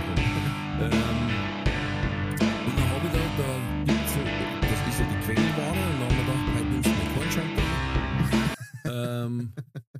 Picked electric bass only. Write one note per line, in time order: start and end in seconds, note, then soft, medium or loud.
0.17 0.50 G1 medium
0.73 1.22 D2 medium
1.29 1.45 G1 medium
1.66 2.15 G1 medium
2.21 2.54 G1 medium
2.77 2.93 F1 medium
3.14 3.47 G1 loud
3.68 4.18 D2 medium
4.24 4.41 G1 medium
4.62 5.11 G1 medium
5.16 5.49 G1 medium
5.72 5.89 F1 medium
6.10 6.43 G1 loud
6.64 7.13 D2 medium
7.19 7.36 G1 medium
7.58 8.06 C2 medium
8.13 8.46 C2 medium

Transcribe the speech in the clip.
kann. ähm, und dann habe ich da, da gibt's so, das ist ja die Quengelware und dann haben wir gedacht, heute nimmst du mal Kornschandreh. ähm,